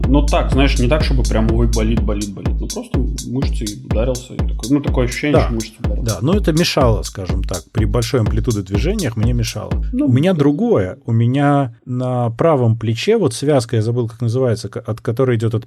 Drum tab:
HH |-o-o-o-o|-o-o-o-o|-o-o-o-o|-o-o-o-o|
BD |o-o-o-o-|o-o-o-o-|o-o-o-o-|o-o-o-o-|

HH |-o-o-o-o|--------|--------|
BD |o-o-o-o-|o-------|--------|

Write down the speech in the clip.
Но так, знаешь, не так, чтобы прям, ой, болит, болит, болит. Ну, просто мышцы ударился. Такой, ну, такое ощущение, Да. что мышцы ударился. Да, но это мешало, скажем так. При большой амплитуде движениях мне мешало. Ну, У меня другое. У меня на правом плече вот связка, я забыл, как называется, от которой идет от